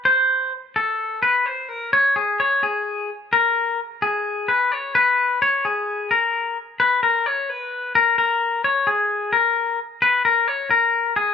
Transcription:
\new Staff \with { instrumentName = "Clean electric guitar" } { \time 7/8 \key gis \minor \tempo 4 = 130 c''4 r8 a'4 b'8 c''8 | ais'8 cis''8 gis'8 cis''8 gis'4 r8 | ais'4 r8 gis'4 b'8 cis''8 | b'4 cis''8 gis'4 ais'4 |
r8 b'8 ais'8 cis''8 b'4 ais'8 | ais'4 cis''8 gis'4 ais'4 | r8 b'8 ais'8 cis''8 ais'4 gis'8 | }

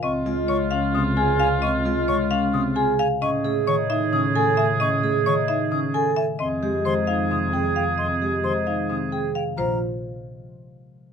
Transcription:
<<
  \new Staff \with { instrumentName = "Flute" } { \time 7/8 \key bes \dorian \tempo 4 = 132 des'''8 r8 des'''8 r8 ees'''8 r8 aes''8 | des'''8 r8 des'''8 r8 ees'''8 r8 aes''8 | cis'''8 r8 cis'''8 r8 ees'''8 r8 gis''8 | cis'''8 r8 cis'''8 r8 ees'''8 r8 gis''8 |
c'''8 r8 c'''8 r8 ees'''8 r8 g''8 | c'''8 r8 c'''8 r8 ees'''8 r8 g''8 | bes''8 r2. | }
  \new Staff \with { instrumentName = "Marimba" } { \time 7/8 \key bes \dorian ees''8 r8 des''8 f''8 r8 aes''8 f''8 | ees''8 r8 des''8 f''8 r8 aes''8 f''8 | ees''8 r8 cis''8 e''8 r8 gis''8 e''8 | ees''8 r8 cis''8 e''8 r8 gis''8 e''8 |
ees''8 r8 c''8 f''8 r8 g''8 f''8 | ees''8 r8 c''8 f''8 r8 g''8 f''8 | c''8 r2. | }
  \new Staff \with { instrumentName = "Oboe" } { \time 7/8 \key bes \dorian f'2.~ f'8~ | f'2. r8 | gis'2.~ gis'8~ | gis'2. r8 |
aes'2.~ aes'8~ | aes'2. r8 | r2. r8 | }
  \new Staff \with { instrumentName = "Vibraphone" } { \time 7/8 \key bes \dorian c'8 f'8 r8 des'8 c'8 aes'8 r8 | c'8 f'8 r8 des'8 c'8 aes'8 r8 | cis'8 gis'8 r8 ees'8 cis'8 a'8 r8 | cis'8 gis'8 r8 ees'8 cis'8 a'8 r8 |
c'8 g'8 r8 ees'8 c'8 aes'8 r8 | c'8 g'8 r8 ees'8 c'8 aes'8 r8 | f'8 r2. | }
  \new Staff \with { instrumentName = "Harp" } { \clef bass \time 7/8 \key bes \dorian f8 aes8 des4 c4.~ | c8 aes8 des4 c4. | r8 a8 ees4 cis4.~ | cis8 a8 ees4 cis4. |
r8 aes8 ees4 c4.~ | c8 aes8 ees4 c4. | f8 r2. | }
  \new Staff \with { instrumentName = "Double bass" } { \clef bass \time 7/8 \key bes \dorian des,2.~ des,8~ | des,2.~ des,8 | a,2.~ a,8~ | a,2.~ a,8 |
f,2.~ f,8~ | f,2.~ f,8 | bes,,8 r2. | }
>>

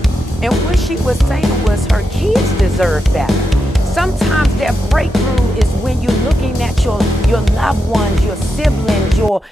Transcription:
<<
  \new Staff \with { instrumentName = "Picked electric bass" } { \clef bass \time 4/4 \key e \lydian \tempo 4 = 129 e,,8 e,,8 e,,4 e,,8 cis,8 e,,8 e,,8 | fis,,8 fis,,8 fis,,8 fis,,8 fis,,8 fis,,8 fis,,8 cis,8 | fis,,8 fis,,8 fis,,4 fis,,8 e,,8 fis,,8 fis,,8 | e,,8 e,,8 e,,8 e,,8 e,,8 e,,8 e,,8 b,,8 |
e,,8 e,,8 e,,4 e,,8 cis,8 e,,8 e,,8 | }
  \new DrumStaff \with { instrumentName = "Drums" } \drummode { \time 4/4 <hho bd>8 hho8 <hho sn>8 <hho bd>8 hho8 <hho bd>8 <hho sn>8 <hho bd>8 | <hho bd>8 hho8 <hho sn>8 <hho bd>16 sn16 hho8 <hho bd>8 <hho sn>8 <hho bd>8 | <hho bd>8 hho8 <hho sn>8 <hho bd>16 sn16 hho8 <hho bd>8 <hho sn>8 <hho bd>8 | <hho bd>8 hho8 <hho sn>8 <hho bd>8 hho8 <hho bd>8 <hho sn>8 <hho bd>8 |
<hho bd>8 hho8 <hho sn>8 <hho bd>8 hho8 <hho bd>8 <hho sn>8 <hho bd>8 | }
>>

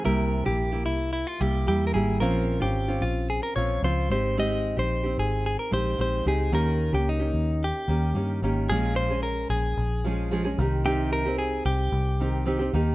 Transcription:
<<
  \new Staff \with { instrumentName = "Clean electric guitar" } { \time 4/4 \key c \phrygian \tempo 4 = 111 bes'8. g'8. e'8 e'16 f'16 g'8 g'16. bes'32 aes'8 | bes'8. g'8. f'8 aes'16 bes'16 des''8 c''8 c''8 | ees''8. c''8. aes'8 aes'16 bes'16 c''8 c''8 aes'8 | bes'8. g'16 ees'4 g'4. r8 |
aes'8 c''8 bes'8 aes'2 r8 | g'8 bes'8 aes'8 g'2 r8 | }
  \new Staff \with { instrumentName = "Nylon-string guitar" } { \time 4/4 \key c \phrygian <c g bes e' g'>8. <bes e' g'>8 <bes e' g'>4~ <bes e' g'>16 <g bes e' g'>8 <g bes e' g'>8 <g bes e' g'>8 | <bes, f c' des' f'>8. <c' des' f'>8 <c' des' f'>4~ <c' des' f'>16 <f c' des' f'>8 <f c' des' f'>8 <aes c' ees' g'>8 | <aes c' ees' g'>8. <c' ees' g'>8 <c' ees' g'>4~ <c' ees' g'>16 <aes c' ees' g'>8 <aes c' ees' g'>8 <aes c' ees' g'>8 | <ees bes des' g'>8. <bes des' g'>8 <bes des' g'>4~ <bes des' g'>16 <ees bes des' g'>8 <ees bes des' g'>8 <ees bes des' g'>8 |
<bes, f aes des' aes'>8. <aes des' aes'>4.~ <aes des' aes'>16 <f aes des' aes'>8 <f aes des' aes'>16 <aes des' aes'>16 <ees c' ees' g'>8 | <c ees c' ees' g'>8. <c' ees' g'>4.~ <c' ees' g'>16 <ees c' ees' g'>8 <ees c' ees' g'>16 <c' ees' g'>16 <ees bes ees' g'>8 | }
  \new Staff \with { instrumentName = "Fingered electric bass" } { \clef bass \time 4/4 \key c \phrygian c,8. bes,,8. c,8. r16 c,8 e,8 aes,,8 | bes,,8. aes,,8. bes,,8. r16 bes,,8 des,8 aes,,8~ | aes,,8. bes,,8. aes,,8. r16 bes,,8 bes,,8 des,8 | ees,8. des,8. ees,8. r16 ees,8 g,8 aes,,8 |
bes,,4. bes,,8 bes,,4. c,8~ | c,4. c,8 c,4. ees,8 | }
>>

